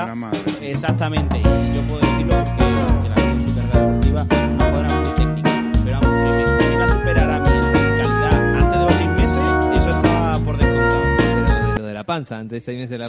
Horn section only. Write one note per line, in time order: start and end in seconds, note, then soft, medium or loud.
1.44 1.57 A#3 medium
1.44 1.57 C#4 medium
1.44 1.57 F4 medium
2.31 2.40 A#3 medium
2.31 2.40 C#4 medium
2.31 2.40 F4 loud
2.60 3.00 A#3 medium
2.60 3.00 C#4 medium
2.60 3.01 F#4 loud
3.73 3.86 A#3 medium
3.73 3.86 D4 medium
3.73 3.86 F4 medium
4.60 4.69 A#3 medium
4.60 4.69 D#4 medium
4.60 4.69 F#4 loud
4.89 5.29 A#3 medium
4.89 5.29 D#4 medium
4.89 5.29 F#4 medium
6.03 6.87 A#3 medium
6.03 6.87 C#4 medium
6.03 6.88 F4 medium
7.18 8.02 A#3 medium
7.18 8.02 C#4 medium
7.18 8.02 F#4 medium
8.32 8.88 A#3 medium
8.32 8.88 D4 medium
8.32 8.88 F4 medium
9.18 10.31 F#3 medium
9.18 10.31 A#3 medium
9.18 10.31 D#4 medium
10.62 11.46 A#3 medium
10.62 11.46 C#4 medium
10.62 11.46 F4 medium